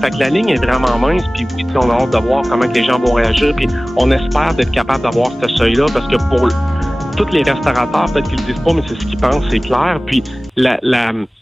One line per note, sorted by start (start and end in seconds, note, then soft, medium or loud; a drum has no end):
0.00 1.77 F3 medium
0.00 1.78 C4 medium
0.00 1.78 D#4 medium
0.00 1.79 F4 medium
0.00 1.79 C5 medium
0.00 9.64 F5 medium
0.12 0.42 F3 medium
0.12 closed hi-hat soft
0.12 mid tom medium
0.12 shaker soft
0.25 5.42 C4 medium
0.25 0.54 F4 medium
0.25 closed hi-hat medium
0.25 shaker soft
0.43 0.51 A3 medium
0.43 closed hi-hat soft
0.48 10.49 F4 medium
0.56 1.15 F1 loud
0.56 0.74 F4 medium
0.56 0.89 A#4 loud
0.56 kick loud
0.56 djembe tone soft
0.56 shaker medium
0.72 4.63 A4 medium
0.72 0.82 A4 loud
0.72 closed hi-hat soft
0.72 djembe slap medium
0.72 shaker soft
0.87 1.05 A3 medium
0.87 1.50 A4 loud
0.87 snare medium
0.87 closed hi-hat medium
0.87 shaker soft
1.19 1.77 F2 loud
1.19 kick loud
1.19 djembe tone soft
1.19 shaker medium
1.37 closed hi-hat soft
1.37 shaker soft
1.50 1.80 C4 medium
1.50 closed hi-hat medium
1.50 shaker soft
1.68 djembe slap medium
1.80 1.96 A1 medium
1.80 2.40 A3 medium
1.80 1.92 A3 medium
1.80 2.40 C4 medium
1.80 2.40 D#4 medium
1.80 4.27 F4 loud
1.80 2.41 F4 medium
1.80 2.41 C5 medium
1.80 djembe bass medium
1.80 shaker medium
2.00 2.29 F3 loud
2.00 closed hi-hat soft
2.00 mid tom medium
2.00 djembe tone medium
2.00 shaker soft
2.12 kick loud
2.12 closed hi-hat medium
2.12 shaker soft
2.31 2.38 A3 medium
2.41 4.27 A3 medium
2.41 4.28 C4 medium
2.41 4.28 D#4 medium
2.41 2.61 F4 medium
2.41 4.29 F4 medium
2.41 djembe bass medium
2.41 shaker medium
2.46 4.29 C5 medium
2.62 2.69 A4 loud
2.62 closed hi-hat soft
2.62 mid tom medium
2.62 shaker soft
2.75 2.93 A3 medium
2.75 closed hi-hat medium
2.75 shaker soft
2.93 closed hi-hat soft
3.06 3.64 F1 medium
3.06 djembe tone soft
3.06 shaker medium
3.24 kick loud
3.24 closed hi-hat soft
3.24 djembe slap medium
3.24 shaker soft
3.37 3.67 C4 medium
3.37 snare medium
3.37 closed hi-hat medium
3.37 shaker soft
3.56 mid tom medium
3.68 3.79 A3 medium
3.68 kick loud
3.68 djembe tone soft
3.68 djembe bass medium
3.68 shaker medium
3.87 4.17 F3 loud
3.87 closed hi-hat soft
3.87 shaker soft
4.00 4.15 C2 medium
4.00 closed hi-hat medium
4.00 shaker soft
4.19 4.33 F1 medium
4.19 4.26 A3 medium
4.31 4.58 A1 medium
4.31 4.49 F4 medium
4.31 shaker medium
4.50 4.57 A4 loud
4.50 closed hi-hat soft
4.50 djembe tone medium
4.50 djembe bass medium
4.50 shaker soft
4.62 4.78 D#1 loud
4.62 9.63 D#3 medium
4.62 4.80 A#3 medium
4.62 kick loud
4.62 closed hi-hat medium
4.62 shaker soft
4.91 6.77 F3 medium
4.91 6.78 A#3 medium
4.91 6.78 D#4 medium
4.91 6.79 G#4 medium
4.91 djembe bass medium
4.91 shaker medium
4.96 6.79 D#5 medium
5.12 closed hi-hat soft
5.12 mid tom medium
5.12 shaker soft
5.25 5.55 C#4 medium
5.25 closed hi-hat medium
5.25 shaker soft
5.44 closed hi-hat soft
5.55 6.15 D#1 loud
5.55 10.49 A#3 medium
5.55 5.67 A#3 medium
5.55 5.70 C4 medium
5.55 kick loud
5.55 djembe tone soft
5.55 shaker medium
5.75 6.04 F3 loud
5.75 closed hi-hat soft
5.75 djembe slap medium
5.75 shaker soft
5.88 7.15 C#4 loud
5.88 snare medium
5.88 closed hi-hat medium
5.88 shaker soft
6.06 6.13 G#3 medium
6.19 6.78 D#2 loud
6.19 6.37 F4 medium
6.19 kick loud
6.19 djembe tone soft
6.19 shaker medium
6.38 6.45 A#4 loud
6.38 closed hi-hat soft
6.38 shaker soft
6.50 6.68 A#3 medium
6.50 closed hi-hat medium
6.50 shaker soft
6.68 djembe slap medium
6.80 6.96 G#1 medium
6.80 7.40 F3 medium
6.80 7.40 A#3 medium
6.80 7.41 D#4 medium
6.80 7.41 G#4 medium
6.80 7.41 C#5 medium
6.80 djembe bass loud
6.80 shaker medium
7.00 closed hi-hat soft
7.00 mid tom medium
7.00 djembe tone medium
7.00 shaker soft
7.13 7.43 C#4 medium
7.13 9.00 D#4 loud
7.13 kick loud
7.13 closed hi-hat medium
7.13 shaker soft
7.32 closed hi-hat soft
7.41 9.27 F3 medium
7.41 9.28 A#3 medium
7.41 7.55 A#3 medium
7.41 9.28 D#4 medium
7.41 9.29 G#4 medium
7.41 9.29 C#5 medium
7.41 djembe bass medium
7.41 shaker medium
7.63 7.92 F3 loud
7.63 kick medium
7.63 closed hi-hat soft
7.63 mid tom medium
7.63 shaker soft
7.75 closed hi-hat medium
7.75 shaker soft
7.94 8.01 G#3 medium
7.94 closed hi-hat soft
8.06 8.65 D#1 loud
8.06 8.24 F4 medium
8.06 djembe tone soft
8.06 shaker medium
8.25 8.32 A#4 loud
8.25 kick loud
8.25 closed hi-hat soft
8.25 djembe slap medium
8.25 shaker soft
8.37 8.55 A#3 medium
8.37 snare medium
8.37 closed hi-hat medium
8.37 shaker soft
8.56 closed hi-hat soft
8.56 mid tom medium
8.68 kick loud
8.68 djembe slap soft
8.68 djembe tone soft
8.68 djembe bass medium
8.68 shaker medium
8.87 8.99 A#3 medium
8.87 closed hi-hat soft
8.87 shaker soft
9.00 9.15 A#1 medium
9.00 9.11 G#3 medium
9.00 closed hi-hat medium
9.00 shaker soft
9.19 9.29 A#1 medium
9.19 closed hi-hat soft
9.30 9.58 F#1 medium
9.30 9.90 F3 medium
9.30 9.90 A#3 medium
9.30 9.91 D#4 medium
9.30 9.42 F4 loud
9.30 9.91 G#4 medium
9.30 9.91 C5 medium
9.30 shaker medium
9.50 9.62 F4 loud
9.50 closed hi-hat soft
9.50 djembe slap soft
9.50 djembe tone medium
9.50 djembe bass medium
9.50 shaker soft
9.63 10.49 A#1 medium
9.63 10.49 A#2 medium
9.63 9.80 A#3 medium
9.63 closed hi-hat medium
9.89 10.49 C#3 medium
9.89 10.49 F3 medium
9.89 10.49 A#3 medium
9.94 10.49 D#4 medium
9.94 10.49 G#4 medium
9.94 10.49 C5 medium
10.13 closed hi-hat soft
10.25 10.49 C#4 medium
10.25 closed hi-hat medium
10.44 closed hi-hat soft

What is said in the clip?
Fait que la ligne est vraiment mince. Puis oui, on a hâte de voir comment que les gens vont réagir. Puis on espère d'être capable d'avoir ce seuil-là parce que pour tous les restaurateurs, peut-être qu'ils le disent pas, mais c'est ce qu'ils pensent, c'est clair. Puis la, la,